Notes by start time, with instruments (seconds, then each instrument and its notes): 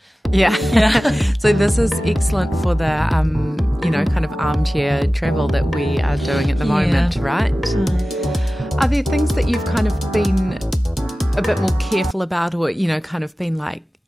0.24 analog synth bass D2, grand piano F#3 A3 C#4 D4 F#4, kick, tambourine, high conga
0.38 tambourine
0.48 grand piano F#3 A3 C#4 D4 A4, tambourine
0.61 analog synth bass D2, grand piano F#3 A3 C#4 D4 F#4, tambourine, high conga
0.73 kick, tambourine
0.96 tambourine, high conga
1.09 analog synth bass D2, tambourine
1.21 analog synth bass G2, kick
1.44 analog synth bass D2, grand piano G3 A#3 D4 E4 G4, tambourine, high conga
1.57 tambourine
1.68 grand piano G3 A#3 D4 E4 G4, kick
1.80 analog synth bass E2, tambourine, high conga
1.92 grand piano G3 B3 D4 E4 A4, cross-stick, tambourine
2.04 analog synth bass E2, tambourine
2.15 analog synth bass D2, grand piano G3 B3 D4 E4 G4, kick, tambourine, high conga
2.28 analog synth bass D2, tambourine
2.39 grand piano G3 B3 D4 E4 G4, tambourine
2.52 analog synth bass E2, grand piano G3 B3 D4 E4 G4, tambourine, high conga
2.63 kick
2.87 analog synth bass A1, tambourine, high conga
3.00 analog synth bass A1, tambourine
3.11 kick
3.24 analog synth bass E2
3.34 analog synth bass A1, grand piano A3 B3 C#4 E4 A4, tambourine, high conga
3.47 tambourine
3.58 grand piano A3 B3 C#4 E4 G4, kick
3.71 tambourine, high conga
3.82 analog synth bass E2, grand piano A3 B3 C#4 E4 G4, cross-stick, tambourine
3.95 analog synth bass G2
4.06 analog synth bass D2, grand piano F#3 A3 C#4 D4 F#4, kick, tambourine, high conga
4.20 tambourine
4.29 grand piano F#3 A3 C#4 D4 A4, tambourine
4.42 analog synth bass D2, grand piano F#3 A3 C#4 D4 F#4, tambourine, high conga
4.54 kick
4.67 tambourine
4.77 tambourine, high conga
4.90 analog synth bass D2, tambourine
5.02 analog synth bass G2, kick
5.14 tambourine
5.25 analog synth bass D2, grand piano G3 A#3 D4 E4 G4, tambourine, high conga
5.38 tambourine
5.49 grand piano G3 A#3 D4 E4 G4, kick
5.62 analog synth bass E2, tambourine, high conga
5.72 grand piano G3 B3 D4 E4 A4, cross-stick, tambourine
5.86 analog synth bass E2, tambourine
5.96 analog synth bass D2, grand piano G3 B3 D4 E4 G4, kick, tambourine, high conga
6.09 analog synth bass D2, tambourine
6.20 grand piano G3 B3 D4 E4 G4, tambourine
6.33 analog synth bass E2, grand piano G3 B3 D4 E4 G4, tambourine, high conga
6.45 kick
6.57 tambourine
6.68 analog synth bass A1, tambourine, high conga
6.81 analog synth bass A1, tambourine
6.92 kick
7.04 analog synth bass E2, tambourine
7.15 analog synth bass A1, grand piano A3 B3 C#4 E4 A4, tambourine, high conga
7.29 tambourine
7.39 grand piano A3 B3 C#4 E4 G4, kick
7.52 tambourine, high conga
7.63 analog synth bass A1, grand piano A3 B3 C#4 E4 G4, cross-stick
7.86 analog synth bass D2, grand piano F#3 A3 C#4 D4 F#4, kick, closed hi-hat, tambourine, high conga
7.99 closed hi-hat, tambourine
8.10 grand piano F#3 A3 C#4 D4 A4, closed hi-hat, tambourine
8.22 analog synth bass D2, grand piano F#3 A3 C#4 D4 F#4, closed hi-hat, tambourine, high conga
8.35 kick, closed hi-hat
8.47 closed hi-hat
8.59 tambourine, high conga
8.71 analog synth bass D2, closed hi-hat, tambourine
8.82 analog synth bass G2, kick, closed hi-hat
8.95 closed hi-hat, tambourine
9.06 analog synth bass D2, grand piano G3 A#3 D4 E4 G4, closed hi-hat, tambourine, high conga
9.19 closed hi-hat, tambourine
9.29 grand piano G3 A#3 D4 E4 G4, kick, closed hi-hat
9.42 analog synth bass E2, closed hi-hat, tambourine, high conga
9.53 grand piano G3 B3 D4 E4 A4, cross-stick, closed hi-hat, tambourine
9.66 analog synth bass E2, closed hi-hat, tambourine
9.77 analog synth bass D2, grand piano G3 B3 D4 E4 G4, kick, closed hi-hat, tambourine, high conga
9.90 analog synth bass D2, closed hi-hat, tambourine
10.01 grand piano G3 B3 D4 E4 G4, closed hi-hat, tambourine
10.14 analog synth bass E2, grand piano G3 B3 D4 E4 G4, closed hi-hat, tambourine, high conga
10.25 kick, closed hi-hat
10.37 closed hi-hat, tambourine
10.49 analog synth bass A1, tambourine, high conga
10.61 analog synth bass A1, closed hi-hat, tambourine
10.72 kick, closed hi-hat
10.85 analog synth bass E2, closed hi-hat
10.97 analog synth bass A1, grand piano A3 B3 C#4 E4 A4, closed hi-hat, tambourine, high conga
11.09 closed hi-hat, tambourine
11.20 grand piano A3 B3 C#4 E4 G4, kick, closed hi-hat
11.33 closed hi-hat, tambourine, high conga
11.44 analog synth bass E2, grand piano A3 B3 C#4 E4 G4, cross-stick, closed hi-hat, tambourine
11.57 analog synth bass G2, closed hi-hat
11.67 analog synth bass D2, grand piano F#3 A3 C#4 D4 F#4, kick, closed hi-hat, tambourine, high conga
11.81 closed hi-hat, tambourine
11.91 grand piano F#3 A3 C#4 D4 A4, closed hi-hat, tambourine
12.03 analog synth bass D2, grand piano F#3 A3 C#4 D4 F#4, closed hi-hat, tambourine, high conga